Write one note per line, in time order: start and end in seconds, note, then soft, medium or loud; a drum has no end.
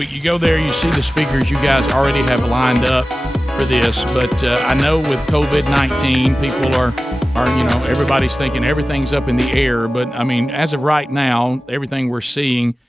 0.44 0.53 B1 loud
0.44 0.79 B2 medium
0.44 0.79 D4 medium
0.44 2.38 D4 medium
0.44 0.79 G#4 medium
0.44 0.79 B4 medium
0.44 8.20 B4 medium
0.44 0.79 C#5 medium
0.44 8.20 B5 medium
0.44 kick loud
0.44 closed hi-hat medium
0.58 closed hi-hat soft
0.66 0.82 B3 medium
0.66 6.89 C#6 medium
0.66 open hi-hat loud
0.66 ride medium
0.82 1.10 B1 medium
0.82 0.93 B2 medium
0.82 0.93 D4 medium
0.82 0.93 G#4 medium
0.82 0.93 B4 medium
0.82 0.93 C#5 medium
0.82 finger snap medium
0.82 closed hi-hat medium
0.93 kick loud
0.93 clap loud
0.93 closed hi-hat medium
1.06 closed hi-hat soft
1.17 1.31 B2 medium
1.17 1.31 D4 medium
1.17 1.31 G#4 medium
1.17 1.31 B4 medium
1.17 1.31 E5 medium
1.17 3.16 G#5 medium
1.17 finger snap medium
1.17 open hi-hat loud
1.17 ride medium
1.31 1.37 F#1 medium
1.31 closed hi-hat medium
1.41 kick loud
1.41 closed hi-hat medium
1.55 1.66 B2 medium
1.55 1.66 D4 medium
1.55 1.66 G#4 medium
1.55 1.66 B4 medium
1.55 1.66 C#5 loud
1.65 1.95 B1 loud
1.65 open hi-hat loud
1.65 ride medium
1.79 1.90 B2 medium
1.79 1.90 D4 medium
1.79 1.90 G#4 medium
1.79 1.90 B4 medium
1.79 1.90 C#5 medium
1.79 closed hi-hat medium
1.90 kick loud
1.90 clap loud
1.90 closed hi-hat medium
2.03 2.31 B1 medium
2.03 2.14 B2 medium
2.03 2.36 G#3 medium
2.03 2.14 D4 medium
2.03 2.14 G#4 medium
2.03 2.14 B4 medium
2.03 2.14 E5 medium
2.03 closed hi-hat soft
2.14 open hi-hat loud
2.14 ride medium
2.28 finger snap medium
2.28 closed hi-hat medium
2.38 2.46 C#2 loud
2.38 2.73 C#3 medium
2.38 2.51 B3 medium
2.38 5.00 E4 medium
2.38 2.73 E4 medium
2.38 2.73 G#4 medium
2.38 2.73 B4 medium
2.38 2.73 C#5 medium
2.38 kick loud
2.38 closed hi-hat medium
2.52 closed hi-hat soft
2.62 2.75 G#3 medium
2.62 open hi-hat loud
2.62 ride medium
2.68 5.00 B5 medium
2.76 3.04 C#2 medium
2.76 2.87 C#3 medium
2.76 2.87 E4 medium
2.76 2.87 G#4 medium
2.76 2.87 B4 medium
2.76 2.87 C#5 medium
2.76 finger snap medium
2.76 closed hi-hat medium
2.86 kick loud
2.86 clap loud
2.86 closed hi-hat medium
3.00 closed hi-hat soft
3.11 3.25 C#3 medium
3.11 3.25 E4 medium
3.11 3.25 G#4 medium
3.11 3.25 B4 medium
3.11 3.25 F#5 medium
3.11 open hi-hat loud
3.11 ride medium
3.24 3.31 G#1 medium
3.24 closed hi-hat medium
3.35 kick loud
3.35 closed hi-hat medium
3.48 3.60 C#3 loud
3.48 3.60 E4 medium
3.48 3.60 G#4 medium
3.48 3.60 B4 medium
3.48 3.60 C#5 loud
3.59 3.88 C#2 loud
3.59 open hi-hat loud
3.59 ride medium
3.73 3.84 C#3 medium
3.73 3.84 E4 medium
3.73 3.84 G#4 medium
3.73 3.84 B4 medium
3.73 3.84 C#5 loud
3.73 closed hi-hat medium
3.83 kick loud
3.83 clap loud
3.83 closed hi-hat medium
3.97 4.25 C#2 medium
3.97 4.08 C#3 medium
3.97 4.32 F#3 medium
3.97 4.08 E4 medium
3.97 4.08 G#4 medium
3.97 4.08 B4 medium
3.97 4.08 F#5 medium
3.97 closed hi-hat soft
4.07 open hi-hat loud
4.07 ride medium
4.21 finger snap medium
4.21 closed hi-hat medium
4.32 4.40 B1 loud
4.32 4.66 B2 medium
4.32 4.66 D4 medium
4.32 8.17 D4 medium
4.32 4.66 G#4 medium
4.32 4.66 B4 medium
4.32 4.66 C#5 medium
4.32 kick loud
4.32 closed hi-hat medium
4.45 closed hi-hat soft
4.56 4.69 B3 loud
4.56 open hi-hat loud
4.56 ride medium
4.69 4.98 B1 medium
4.69 4.80 B2 medium
4.69 4.80 D4 medium
4.69 4.80 G#4 medium
4.69 4.80 B4 medium
4.69 4.80 C#5 medium
4.69 6.89 G#5 medium
4.69 finger snap medium
4.69 closed hi-hat medium
4.80 kick loud
4.80 clap loud
4.80 closed hi-hat medium
4.94 closed hi-hat soft
5.04 5.18 B2 medium
5.04 5.18 D4 medium
5.04 5.18 G#4 medium
5.04 5.18 B4 medium
5.04 5.18 E5 medium
5.04 open hi-hat loud
5.04 ride medium
5.18 5.24 F#1 medium
5.18 closed hi-hat medium
5.28 kick loud
5.28 closed hi-hat medium
5.42 5.53 B2 loud
5.42 5.53 D4 medium
5.42 5.53 G#4 medium
5.42 5.53 B4 medium
5.42 5.53 C#5 loud
5.53 5.82 B1 loud
5.53 open hi-hat loud
5.53 ride medium
5.66 5.77 B2 medium
5.66 5.77 D4 medium
5.66 5.77 G#4 medium
5.66 5.77 B4 medium
5.66 5.77 C#5 loud
5.66 closed hi-hat medium
5.77 kick loud
5.77 clap loud
5.77 closed hi-hat medium
5.90 6.18 E2 loud
5.90 6.00 E3 medium
5.90 6.06 G#3 loud
5.90 6.00 D4 medium
5.90 6.00 G#4 medium
5.90 6.00 B4 medium
5.90 6.00 E5 medium
5.90 closed hi-hat soft
6.01 open hi-hat loud
6.01 ride medium
6.15 finger snap medium
6.15 closed hi-hat medium
6.22 6.33 E2 medium
6.22 6.60 E3 medium
6.22 6.60 E4 medium
6.22 8.19 A4 medium
6.22 6.60 A4 medium
6.22 6.60 B4 medium
6.22 6.60 D5 medium
6.22 kick loud
6.22 closed hi-hat medium
6.39 closed hi-hat soft
6.49 6.62 F#3 loud
6.49 open hi-hat loud
6.49 ride medium
6.63 6.91 E2 medium
6.63 6.74 E3 medium
6.63 6.74 E4 medium
6.63 6.74 A4 medium
6.63 6.74 B4 medium
6.63 6.74 D5 medium
6.63 finger snap medium
6.63 closed hi-hat medium
6.74 kick loud
6.74 clap loud
6.74 closed hi-hat medium
6.87 closed hi-hat soft
6.92 8.19 E5 medium
6.98 7.12 E3 medium
6.98 7.12 E4 medium
6.98 7.12 A4 medium
6.98 7.12 B4 medium
6.98 7.12 F#5 medium
6.98 finger snap medium
6.98 open hi-hat loud
6.98 ride medium
7.11 7.18 B1 medium
7.11 closed hi-hat medium
7.22 kick loud
7.22 closed hi-hat medium
7.35 7.47 E3 loud
7.35 7.47 E4 medium
7.35 7.47 A4 medium
7.35 7.47 B4 medium
7.35 7.47 C#5 loud
7.35 closed hi-hat soft
7.46 7.75 E2 loud
7.46 7.84 A3 loud
7.46 open hi-hat loud
7.46 ride medium
7.60 7.81 E3 medium
7.60 7.81 E4 medium
7.60 7.81 A4 medium
7.60 7.81 B4 medium
7.60 7.81 E5 loud
7.60 closed hi-hat medium
7.70 kick loud
7.70 clap loud
7.70 closed hi-hat medium
7.84 8.12 E2 medium
7.84 8.16 E3 loud
7.84 8.16 E4 medium
7.84 8.16 A4 loud
7.84 8.16 B4 medium
7.84 8.16 C#5 loud
7.84 closed hi-hat soft
7.95 open hi-hat loud
7.95 ride medium
8.08 finger snap medium
8.08 closed hi-hat medium
8.19 9.60 B1 loud
8.19 11.55 D4 medium
8.19 11.55 G#4 medium
8.19 11.55 B4 medium
8.19 11.55 C#5 loud
8.19 kick loud
8.27 11.64 C#5 medium
8.34 11.71 G#5 medium
9.40 snare medium
9.53 kick medium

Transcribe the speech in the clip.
you go there, you see the speakers you guys already have lined up for this. But uh, I know with COVID 19, people are, are you know everybody's thinking everything's up in the air, but I mean, as of right now, everything we're seeing